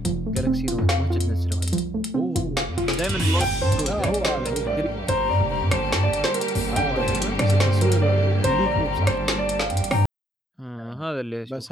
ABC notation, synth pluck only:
X:1
M:4/4
L:1/8
Q:1/4=143
K:Gm
V:1 name="Synth pluck"
F, A, C F f F3 | F, A, C F f F3 | z8 | z8 |
z8 | z8 |]